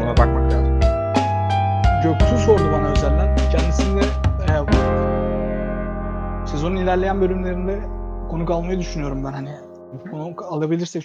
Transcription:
0, 0, Header, 1, 4, 480
1, 0, Start_track
1, 0, Key_signature, -4, "minor"
1, 0, Tempo, 657895
1, 125, Time_signature, 6, 3, 24, 8
1, 1089, Tempo, 706714
1, 1569, Tempo, 758534
1, 2049, Tempo, 831025
1, 2529, Tempo, 934579
1, 3009, Tempo, 998336
1, 5866, End_track
2, 0, Start_track
2, 0, Title_t, "Grand piano"
2, 0, Program_c, 0, 0
2, 0, Control_c, 0, 64, 127
2, 0, Note_on_c, 0, 53, 42
2, 0, Note_on_c, 0, 59, 44
2, 0, Note_on_c, 0, 63, 53
2, 0, Note_on_c, 0, 71, 67
2, 0, Note_on_c, 0, 73, 70
2, 0, Note_on_c, 0, 75, 90
2, 112, Note_on_c, 0, 55, 55
2, 121, Note_on_c, 0, 58, 53
2, 123, Note_on_c, 0, 64, 64
2, 133, Control_c, 0, 64, 0
2, 134, Note_off_c, 0, 73, 0
2, 135, Note_off_c, 0, 63, 0
2, 138, Note_off_c, 0, 75, 0
2, 140, Note_off_c, 0, 53, 0
2, 140, Note_off_c, 0, 71, 0
2, 141, Note_off_c, 0, 59, 0
2, 269, Control_c, 0, 64, 127
2, 592, Note_on_c, 0, 76, 82
2, 806, Note_off_c, 0, 55, 0
2, 810, Note_off_c, 0, 58, 0
2, 811, Note_off_c, 0, 64, 0
2, 820, Note_off_c, 0, 76, 0
2, 835, Note_on_c, 0, 80, 104
2, 1092, Note_off_c, 0, 80, 0
2, 1092, Note_on_c, 0, 79, 89
2, 1329, Note_on_c, 0, 77, 93
2, 1333, Note_off_c, 0, 79, 0
2, 1566, Note_on_c, 0, 55, 56
2, 1570, Note_on_c, 0, 56, 51
2, 1571, Note_on_c, 0, 75, 97
2, 1575, Note_on_c, 0, 63, 66
2, 1577, Note_off_c, 0, 77, 0
2, 1577, Control_c, 0, 64, 0
2, 1699, Control_c, 0, 64, 127
2, 1801, Note_on_c, 0, 67, 78
2, 1811, Note_off_c, 0, 75, 0
2, 2258, Note_off_c, 0, 55, 0
2, 2259, Note_off_c, 0, 56, 0
2, 2262, Note_off_c, 0, 63, 0
2, 2986, Note_on_c, 0, 56, 76
2, 2987, Note_off_c, 0, 67, 0
2, 2997, Note_on_c, 0, 63, 71
2, 3007, Note_on_c, 0, 41, 70
2, 3009, Note_on_c, 0, 65, 69
2, 3014, Control_c, 0, 64, 0
2, 3017, Note_on_c, 0, 67, 71
2, 3026, Note_on_c, 0, 72, 86
2, 3098, Control_c, 0, 64, 127
2, 5132, Note_off_c, 0, 56, 0
2, 5143, Note_off_c, 0, 63, 0
2, 5152, Note_off_c, 0, 41, 0
2, 5154, Note_off_c, 0, 65, 0
2, 5162, Note_off_c, 0, 67, 0
2, 5171, Note_off_c, 0, 72, 0
2, 5866, End_track
3, 0, Start_track
3, 0, Title_t, "Upright bass"
3, 0, Program_c, 1, 32
3, 0, Note_on_c, 1, 35, 84
3, 97, Note_off_c, 1, 35, 0
3, 124, Note_on_c, 1, 36, 96
3, 569, Note_off_c, 1, 36, 0
3, 598, Note_on_c, 1, 43, 81
3, 1540, Note_off_c, 1, 43, 0
3, 1569, Note_on_c, 1, 29, 103
3, 2023, Note_off_c, 1, 29, 0
3, 2045, Note_on_c, 1, 36, 90
3, 2986, Note_off_c, 1, 36, 0
3, 3010, Note_on_c, 1, 29, 83
3, 5154, Note_off_c, 1, 29, 0
3, 5866, End_track
4, 0, Start_track
4, 0, Title_t, "Drums"
4, 123, Note_on_c, 9, 42, 83
4, 124, Note_on_c, 9, 36, 100
4, 196, Note_off_c, 9, 42, 0
4, 197, Note_off_c, 9, 36, 0
4, 367, Note_on_c, 9, 42, 41
4, 440, Note_off_c, 9, 42, 0
4, 599, Note_on_c, 9, 36, 81
4, 600, Note_on_c, 9, 42, 71
4, 672, Note_off_c, 9, 36, 0
4, 673, Note_off_c, 9, 42, 0
4, 844, Note_on_c, 9, 42, 78
4, 848, Note_on_c, 9, 38, 98
4, 917, Note_off_c, 9, 42, 0
4, 921, Note_off_c, 9, 38, 0
4, 1097, Note_on_c, 9, 42, 55
4, 1165, Note_off_c, 9, 42, 0
4, 1324, Note_on_c, 9, 36, 82
4, 1324, Note_on_c, 9, 42, 76
4, 1392, Note_off_c, 9, 36, 0
4, 1392, Note_off_c, 9, 42, 0
4, 1569, Note_on_c, 9, 36, 115
4, 1571, Note_on_c, 9, 42, 91
4, 1633, Note_off_c, 9, 36, 0
4, 1634, Note_off_c, 9, 42, 0
4, 1808, Note_on_c, 9, 42, 50
4, 1871, Note_off_c, 9, 42, 0
4, 2046, Note_on_c, 9, 42, 72
4, 2047, Note_on_c, 9, 36, 81
4, 2054, Note_on_c, 9, 38, 27
4, 2104, Note_off_c, 9, 42, 0
4, 2105, Note_off_c, 9, 36, 0
4, 2112, Note_off_c, 9, 38, 0
4, 2286, Note_on_c, 9, 38, 53
4, 2344, Note_off_c, 9, 38, 0
4, 2405, Note_on_c, 9, 38, 53
4, 2463, Note_off_c, 9, 38, 0
4, 2528, Note_on_c, 9, 38, 70
4, 2580, Note_off_c, 9, 38, 0
4, 2644, Note_on_c, 9, 38, 76
4, 2695, Note_off_c, 9, 38, 0
4, 2761, Note_on_c, 9, 43, 88
4, 2813, Note_off_c, 9, 43, 0
4, 2884, Note_on_c, 9, 43, 84
4, 2935, Note_off_c, 9, 43, 0
4, 3009, Note_on_c, 9, 36, 99
4, 3012, Note_on_c, 9, 38, 98
4, 3057, Note_off_c, 9, 36, 0
4, 3060, Note_off_c, 9, 38, 0
4, 5866, End_track
0, 0, End_of_file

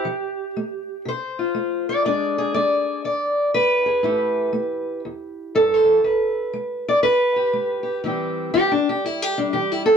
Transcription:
0, 0, Header, 1, 2, 480
1, 0, Start_track
1, 0, Key_signature, 0, "minor"
1, 0, Tempo, 500000
1, 32, Time_signature, 4, 2, 24, 8
1, 9567, End_track
2, 0, Start_track
2, 0, Title_t, "Steel-string acoustic guitar"
2, 0, Program_c, 0, 25
2, 0, Note_on_c, 0, 67, 94
2, 48, Note_on_c, 0, 53, 72
2, 484, Note_off_c, 0, 53, 0
2, 543, Note_on_c, 0, 57, 60
2, 971, Note_off_c, 0, 57, 0
2, 1007, Note_off_c, 0, 67, 0
2, 1011, Note_on_c, 0, 48, 63
2, 1042, Note_on_c, 0, 72, 87
2, 1333, Note_on_c, 0, 65, 43
2, 1446, Note_off_c, 0, 48, 0
2, 1483, Note_on_c, 0, 57, 61
2, 1795, Note_off_c, 0, 72, 0
2, 1815, Note_on_c, 0, 74, 83
2, 1922, Note_off_c, 0, 57, 0
2, 1952, Note_off_c, 0, 65, 0
2, 1961, Note_off_c, 0, 74, 0
2, 1967, Note_on_c, 0, 40, 74
2, 1972, Note_on_c, 0, 56, 46
2, 1975, Note_on_c, 0, 62, 49
2, 1975, Note_on_c, 0, 74, 85
2, 1984, Note_on_c, 0, 68, 49
2, 2267, Note_off_c, 0, 68, 0
2, 2287, Note_on_c, 0, 68, 80
2, 2403, Note_off_c, 0, 40, 0
2, 2430, Note_off_c, 0, 74, 0
2, 2440, Note_off_c, 0, 56, 0
2, 2442, Note_on_c, 0, 74, 89
2, 2452, Note_on_c, 0, 56, 67
2, 2886, Note_off_c, 0, 56, 0
2, 2913, Note_off_c, 0, 74, 0
2, 2920, Note_on_c, 0, 40, 57
2, 2928, Note_on_c, 0, 74, 79
2, 2930, Note_off_c, 0, 68, 0
2, 3360, Note_off_c, 0, 40, 0
2, 3398, Note_off_c, 0, 74, 0
2, 3402, Note_on_c, 0, 56, 62
2, 3402, Note_on_c, 0, 71, 94
2, 3705, Note_on_c, 0, 68, 46
2, 3841, Note_off_c, 0, 56, 0
2, 3858, Note_off_c, 0, 68, 0
2, 3861, Note_off_c, 0, 62, 0
2, 3868, Note_on_c, 0, 45, 71
2, 3878, Note_on_c, 0, 57, 48
2, 3878, Note_on_c, 0, 64, 47
2, 3890, Note_on_c, 0, 67, 47
2, 4314, Note_off_c, 0, 45, 0
2, 4334, Note_off_c, 0, 57, 0
2, 4346, Note_on_c, 0, 57, 65
2, 4792, Note_off_c, 0, 57, 0
2, 4836, Note_off_c, 0, 71, 0
2, 4848, Note_on_c, 0, 40, 60
2, 5283, Note_off_c, 0, 40, 0
2, 5326, Note_on_c, 0, 43, 63
2, 5328, Note_off_c, 0, 67, 0
2, 5332, Note_on_c, 0, 69, 94
2, 5508, Note_on_c, 0, 72, 82
2, 5610, Note_off_c, 0, 43, 0
2, 5614, Note_on_c, 0, 41, 62
2, 5793, Note_off_c, 0, 41, 0
2, 5797, Note_off_c, 0, 72, 0
2, 5799, Note_on_c, 0, 40, 75
2, 5801, Note_off_c, 0, 69, 0
2, 5801, Note_on_c, 0, 71, 46
2, 6239, Note_off_c, 0, 40, 0
2, 6273, Note_on_c, 0, 56, 68
2, 6595, Note_off_c, 0, 71, 0
2, 6610, Note_on_c, 0, 74, 89
2, 6638, Note_off_c, 0, 64, 0
2, 6716, Note_off_c, 0, 56, 0
2, 6744, Note_off_c, 0, 74, 0
2, 6748, Note_on_c, 0, 71, 103
2, 6758, Note_on_c, 0, 40, 60
2, 7067, Note_on_c, 0, 67, 44
2, 7199, Note_off_c, 0, 40, 0
2, 7232, Note_on_c, 0, 56, 62
2, 7506, Note_off_c, 0, 67, 0
2, 7517, Note_on_c, 0, 67, 47
2, 7675, Note_off_c, 0, 56, 0
2, 7684, Note_off_c, 0, 67, 0
2, 7710, Note_off_c, 0, 71, 0
2, 7716, Note_on_c, 0, 45, 69
2, 7716, Note_on_c, 0, 52, 48
2, 7722, Note_on_c, 0, 55, 49
2, 7730, Note_on_c, 0, 60, 47
2, 7738, Note_on_c, 0, 67, 48
2, 8158, Note_off_c, 0, 45, 0
2, 8192, Note_off_c, 0, 67, 0
2, 8196, Note_off_c, 0, 52, 0
2, 8196, Note_on_c, 0, 67, 97
2, 8200, Note_on_c, 0, 52, 62
2, 8354, Note_off_c, 0, 67, 0
2, 8363, Note_off_c, 0, 60, 0
2, 8367, Note_on_c, 0, 62, 85
2, 8520, Note_off_c, 0, 62, 0
2, 8537, Note_on_c, 0, 67, 85
2, 8640, Note_off_c, 0, 52, 0
2, 8683, Note_on_c, 0, 40, 61
2, 8694, Note_off_c, 0, 67, 0
2, 8694, Note_on_c, 0, 64, 84
2, 8854, Note_off_c, 0, 64, 0
2, 8854, Note_on_c, 0, 67, 79
2, 9003, Note_off_c, 0, 67, 0
2, 9003, Note_on_c, 0, 62, 81
2, 9005, Note_off_c, 0, 55, 0
2, 9009, Note_on_c, 0, 55, 45
2, 9122, Note_off_c, 0, 40, 0
2, 9149, Note_on_c, 0, 67, 79
2, 9158, Note_off_c, 0, 62, 0
2, 9158, Note_on_c, 0, 52, 60
2, 9328, Note_off_c, 0, 67, 0
2, 9328, Note_on_c, 0, 64, 79
2, 9458, Note_on_c, 0, 60, 51
2, 9459, Note_off_c, 0, 64, 0
2, 9463, Note_on_c, 0, 69, 94
2, 9567, Note_off_c, 0, 52, 0
2, 9567, Note_off_c, 0, 55, 0
2, 9567, Note_off_c, 0, 60, 0
2, 9567, Note_off_c, 0, 69, 0
2, 9567, End_track
0, 0, End_of_file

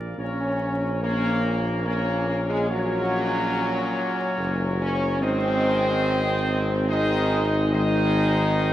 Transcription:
0, 0, Header, 1, 5, 480
1, 0, Start_track
1, 0, Tempo, 839161
1, 110, Time_signature, 3, 2, 24, 8
1, 4991, End_track
2, 0, Start_track
2, 0, Title_t, "Trumpet section"
2, 0, Program_c, 0, 61
2, 0, Note_on_c, 0, 70, 98
2, 0, Note_on_c, 0, 74, 99
2, 87, Note_off_c, 0, 70, 0
2, 88, Note_off_c, 0, 74, 0
2, 108, Note_on_c, 0, 70, 92
2, 111, Note_on_c, 0, 73, 89
2, 563, Note_off_c, 0, 70, 0
2, 565, Note_off_c, 0, 73, 0
2, 585, Note_on_c, 0, 70, 110
2, 586, Note_on_c, 0, 73, 108
2, 1040, Note_off_c, 0, 70, 0
2, 1040, Note_off_c, 0, 73, 0
2, 1064, Note_on_c, 0, 70, 105
2, 1067, Note_on_c, 0, 73, 110
2, 1521, Note_off_c, 0, 70, 0
2, 1522, Note_off_c, 0, 73, 0
2, 1547, Note_on_c, 0, 70, 105
2, 1547, Note_on_c, 0, 73, 107
2, 2961, Note_off_c, 0, 70, 0
2, 2961, Note_off_c, 0, 73, 0
2, 2981, Note_on_c, 0, 75, 127
2, 2984, Note_on_c, 0, 72, 124
2, 3843, Note_off_c, 0, 72, 0
2, 3843, Note_off_c, 0, 75, 0
2, 3941, Note_on_c, 0, 72, 125
2, 3941, Note_on_c, 0, 75, 127
2, 4404, Note_off_c, 0, 72, 0
2, 4404, Note_off_c, 0, 75, 0
2, 4421, Note_on_c, 0, 72, 127
2, 4422, Note_on_c, 0, 75, 127
2, 4991, Note_off_c, 0, 72, 0
2, 4991, Note_off_c, 0, 75, 0
2, 4991, End_track
3, 0, Start_track
3, 0, Title_t, "French horn section"
3, 0, Program_c, 1, 60
3, 112, Note_on_c, 1, 61, 110
3, 565, Note_off_c, 1, 61, 0
3, 588, Note_on_c, 1, 58, 126
3, 1041, Note_off_c, 1, 58, 0
3, 1062, Note_on_c, 1, 58, 114
3, 1285, Note_off_c, 1, 58, 0
3, 1300, Note_on_c, 1, 58, 117
3, 1355, Note_off_c, 1, 58, 0
3, 1425, Note_on_c, 1, 56, 126
3, 1536, Note_off_c, 1, 56, 0
3, 1546, Note_on_c, 1, 54, 123
3, 2722, Note_off_c, 1, 54, 0
3, 2753, Note_on_c, 1, 61, 127
3, 2970, Note_off_c, 1, 61, 0
3, 2984, Note_on_c, 1, 60, 127
3, 3921, Note_off_c, 1, 60, 0
3, 3946, Note_on_c, 1, 63, 127
3, 4424, Note_off_c, 1, 63, 0
3, 4431, Note_on_c, 1, 63, 127
3, 4991, Note_off_c, 1, 63, 0
3, 4991, End_track
4, 0, Start_track
4, 0, Title_t, "Trombone section"
4, 0, Program_c, 2, 61
4, 0, Note_on_c, 2, 46, 102
4, 0, Note_on_c, 2, 58, 99
4, 86, Note_off_c, 2, 46, 0
4, 86, Note_off_c, 2, 58, 0
4, 107, Note_on_c, 2, 46, 98
4, 109, Note_on_c, 2, 61, 106
4, 563, Note_off_c, 2, 46, 0
4, 576, Note_off_c, 2, 61, 0
4, 581, Note_on_c, 2, 46, 95
4, 583, Note_on_c, 2, 61, 90
4, 1037, Note_off_c, 2, 46, 0
4, 1039, Note_off_c, 2, 61, 0
4, 1058, Note_on_c, 2, 46, 109
4, 1058, Note_on_c, 2, 61, 105
4, 1518, Note_off_c, 2, 46, 0
4, 1518, Note_off_c, 2, 61, 0
4, 1541, Note_on_c, 2, 46, 125
4, 1543, Note_on_c, 2, 61, 126
4, 2879, Note_off_c, 2, 46, 0
4, 2879, Note_off_c, 2, 61, 0
4, 2976, Note_on_c, 2, 56, 120
4, 2977, Note_on_c, 2, 51, 127
4, 3917, Note_off_c, 2, 56, 0
4, 3918, Note_off_c, 2, 51, 0
4, 3936, Note_on_c, 2, 51, 122
4, 3937, Note_on_c, 2, 56, 127
4, 4402, Note_off_c, 2, 51, 0
4, 4402, Note_off_c, 2, 56, 0
4, 4425, Note_on_c, 2, 51, 127
4, 4426, Note_on_c, 2, 56, 127
4, 4991, Note_off_c, 2, 51, 0
4, 4991, Note_off_c, 2, 56, 0
4, 4991, End_track
5, 0, Start_track
5, 0, Title_t, "Tuba"
5, 0, Program_c, 3, 58
5, 0, Note_on_c, 3, 34, 83
5, 86, Note_off_c, 3, 34, 0
5, 104, Note_on_c, 3, 34, 107
5, 2325, Note_off_c, 3, 34, 0
5, 2504, Note_on_c, 3, 30, 112
5, 2981, Note_on_c, 3, 32, 127
5, 2989, Note_off_c, 3, 30, 0
5, 4991, Note_off_c, 3, 32, 0
5, 4991, End_track
0, 0, End_of_file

